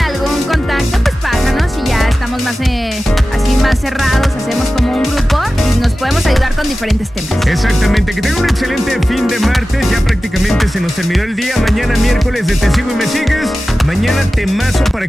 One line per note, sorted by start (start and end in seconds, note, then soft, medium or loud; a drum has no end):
0.00 0.50 F#3 medium
0.00 0.50 A#3 medium
0.00 0.51 C#4 medium
0.00 0.51 F4 medium
0.00 kick loud
0.00 clap loud
0.00 closed hi-hat medium
0.15 closed hi-hat medium
0.26 open hi-hat loud
0.42 closed hi-hat medium
0.53 0.77 F#3 loud
0.53 0.77 A#3 medium
0.53 0.77 C#4 medium
0.53 0.77 F4 loud
0.53 kick loud
0.53 closed hi-hat medium
0.80 0.90 A#1 loud
0.80 open hi-hat loud
0.93 1.03 A#1 medium
0.93 clap soft
0.93 closed hi-hat medium
1.06 kick loud
1.06 clap loud
1.06 closed hi-hat medium
1.21 closed hi-hat medium
1.32 1.52 D#1 medium
1.32 1.96 G#3 loud
1.32 1.97 A#3 medium
1.32 1.97 C#4 medium
1.32 1.97 F#4 loud
1.32 open hi-hat loud
1.47 closed hi-hat medium
1.59 1.70 F#1 loud
1.59 kick loud
1.59 closed hi-hat medium
1.73 closed hi-hat soft
1.86 1.96 D#1 medium
1.86 open hi-hat loud
2.00 2.09 A#1 loud
2.00 2.09 G#3 loud
2.00 2.09 A#3 medium
2.00 2.09 C#4 medium
2.00 2.09 D#4 loud
2.00 closed hi-hat medium
2.11 kick loud
2.11 clap loud
2.11 closed hi-hat medium
2.26 closed hi-hat medium
2.39 open hi-hat loud
2.53 closed hi-hat medium
2.65 kick loud
2.65 closed hi-hat medium
2.91 open hi-hat loud
3.06 3.15 D#1 loud
3.06 3.15 G#3 medium
3.06 3.15 A#3 medium
3.06 3.15 C#4 medium
3.06 3.16 D#4 loud
3.06 closed hi-hat medium
3.18 3.56 G#3 medium
3.18 3.56 A#3 medium
3.18 3.56 C#4 medium
3.18 3.56 G#4 medium
3.18 kick loud
3.18 clap loud
3.18 closed hi-hat medium
3.32 3.66 F#1 loud
3.32 closed hi-hat medium
3.45 open hi-hat loud
3.59 3.68 G#3 medium
3.59 3.68 A#3 medium
3.59 3.68 C#4 medium
3.59 3.69 D#4 medium
3.59 closed hi-hat medium
3.72 3.82 F#1 loud
3.72 kick loud
3.72 closed hi-hat medium
3.86 closed hi-hat medium
3.98 4.09 D#1 medium
3.98 open hi-hat loud
4.11 4.21 A#1 medium
4.11 4.74 G#3 medium
4.11 4.75 A#3 medium
4.11 4.75 C#4 medium
4.11 4.76 D#4 medium
4.11 closed hi-hat medium
4.24 kick loud
4.24 clap loud
4.24 closed hi-hat medium
4.39 closed hi-hat medium
4.51 open hi-hat loud
4.66 closed hi-hat medium
4.78 5.01 G#3 loud
4.78 5.02 A#3 medium
4.78 5.02 C#4 medium
4.78 5.02 D#4 loud
4.78 kick loud
4.78 closed hi-hat medium
5.04 open hi-hat loud
5.18 5.28 D#1 loud
5.18 clap soft
5.18 closed hi-hat medium
5.31 kick loud
5.31 clap loud
5.31 closed hi-hat medium
5.45 5.79 F#1 loud
5.45 closed hi-hat medium
5.57 5.68 G#3 loud
5.57 5.68 A#3 medium
5.57 5.68 C#4 medium
5.57 5.68 D#4 loud
5.57 open hi-hat loud
5.72 closed hi-hat medium
5.84 5.94 G#1 loud
5.84 kick loud
5.84 closed hi-hat medium
5.98 closed hi-hat medium
6.11 6.21 F#1 medium
6.11 open hi-hat loud
6.25 6.34 B1 loud
6.25 6.34 F#3 loud
6.25 6.34 A#3 medium
6.25 6.34 B3 medium
6.25 6.34 D#4 loud
6.25 closed hi-hat medium
6.37 kick loud
6.37 clap loud
6.37 closed hi-hat medium
6.51 closed hi-hat medium
6.64 open hi-hat loud
6.78 closed hi-hat medium
6.90 kick loud
6.90 closed hi-hat medium
7.18 open hi-hat loud
7.31 7.40 F#1 loud
7.31 7.40 F#3 medium
7.31 7.40 A#3 medium
7.31 7.40 B3 medium
7.31 7.40 D#4 loud
7.31 closed hi-hat medium
7.43 7.81 F#3 medium
7.43 7.81 A#3 medium
7.43 7.81 B3 medium
7.43 kick loud
7.43 clap loud
7.43 closed hi-hat medium
7.57 7.91 G#1 loud
7.57 closed hi-hat medium
7.70 open hi-hat loud
7.84 7.93 F#3 medium
7.84 7.93 A#3 medium
7.84 7.93 B3 medium
7.84 7.94 D#4 medium
7.84 closed hi-hat medium
7.97 8.07 D#1 medium
7.97 kick loud
7.97 closed hi-hat medium
8.12 closed hi-hat medium
8.23 8.33 C#2 medium
8.23 open hi-hat loud
8.36 8.46 F#1 loud
8.36 8.99 F#3 medium
8.36 9.00 A#3 medium
8.36 9.00 C#4 medium
8.36 9.00 F4 medium
8.36 closed hi-hat medium
8.49 kick loud
8.49 clap loud
8.49 closed hi-hat medium
8.65 closed hi-hat medium
8.77 open hi-hat medium
8.90 closed hi-hat medium
9.02 9.26 F#3 medium
9.02 9.26 A#3 medium
9.02 9.27 C#4 medium
9.02 9.27 F4 loud
9.02 kick loud
9.02 closed hi-hat medium
9.17 closed hi-hat medium
9.29 open hi-hat loud
9.43 9.52 C#2 loud
9.43 clap soft
9.43 closed hi-hat medium
9.56 kick loud
9.56 clap loud
9.56 closed hi-hat medium
9.69 9.79 A#1 loud
9.69 closed hi-hat medium
9.82 9.92 G#1 medium
9.82 9.92 F#3 loud
9.82 9.93 A#3 medium
9.82 9.93 C#4 medium
9.82 9.93 F4 loud
9.82 open hi-hat loud
9.96 10.05 D#1 medium
9.96 closed hi-hat medium
10.09 10.19 F#1 loud
10.09 kick loud
10.09 closed hi-hat medium
10.23 closed hi-hat medium
10.35 10.46 D#1 medium
10.35 open hi-hat loud
10.49 10.59 A#1 loud
10.49 10.58 G#3 loud
10.49 10.59 A#3 medium
10.49 10.59 C#4 medium
10.49 10.59 D#4 loud
10.49 closed hi-hat medium
10.61 kick loud
10.61 clap loud
10.61 closed hi-hat medium
10.76 closed hi-hat medium
10.89 open hi-hat loud
11.03 closed hi-hat medium
11.15 kick loud
11.15 closed hi-hat medium
11.42 open hi-hat loud
11.55 11.65 D#1 loud
11.55 11.65 G#3 medium
11.55 11.65 A#3 medium
11.55 11.65 C#4 medium
11.55 11.65 D#4 loud
11.55 closed hi-hat medium
11.68 12.05 G#3 medium
11.68 12.06 A#3 medium
11.68 12.06 C#4 medium
11.68 12.06 G#4 medium
11.68 kick loud
11.68 clap loud
11.68 closed hi-hat medium
11.82 12.16 F#1 loud
11.82 closed hi-hat soft
11.95 open hi-hat loud
12.09 12.18 G#3 medium
12.09 12.18 A#3 medium
12.09 12.18 C#4 medium
12.09 12.18 D#4 medium
12.09 closed hi-hat medium
12.21 12.32 F#1 medium
12.21 kick loud
12.21 closed hi-hat medium
12.36 closed hi-hat soft
12.48 12.58 D#1 medium
12.48 open hi-hat loud
12.61 12.71 A#1 loud
12.61 13.24 G#3 medium
12.61 13.24 A#3 medium
12.61 13.25 C#4 medium
12.61 13.25 D#4 medium
12.61 closed hi-hat medium
12.74 kick loud
12.74 clap loud
12.74 closed hi-hat medium
12.90 closed hi-hat medium
13.01 open hi-hat loud
13.15 closed hi-hat medium
13.27 13.51 G#3 loud
13.27 13.51 A#3 medium
13.27 13.51 C#4 medium
13.27 13.51 D#4 loud
13.27 kick loud
13.27 closed hi-hat medium
13.55 open hi-hat loud
13.68 13.77 D#1 loud
13.68 clap soft
13.68 closed hi-hat medium
13.81 kick loud
13.81 clap loud
13.81 closed hi-hat medium
13.95 14.28 F#1 loud
13.95 closed hi-hat medium
14.07 14.17 G#3 medium
14.07 14.17 A#3 medium
14.07 14.18 C#4 medium
14.07 14.18 D#4 loud
14.07 open hi-hat loud
14.22 closed hi-hat medium
14.33 14.44 G#1 loud
14.33 kick loud
14.33 closed hi-hat medium
14.47 closed hi-hat medium
14.60 14.71 F#1 medium
14.60 open hi-hat loud
14.74 14.83 B1 loud
14.74 14.83 F#3 loud
14.74 14.83 A#3 medium
14.74 14.84 B3 medium
14.74 14.84 D#4 loud
14.74 closed hi-hat medium
14.86 kick loud
14.86 clap loud
14.86 closed hi-hat medium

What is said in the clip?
algún contacto, pues pásanos y ya estamos más eh, así más cerrados, hacemos como un grupo y nos podemos ayudar con diferentes temas. Exactamente, que tengan un excelente fin de martes, ya prácticamente se nos terminó el día, mañana miércoles de Te Sigo y Me Sigues, mañana temazo para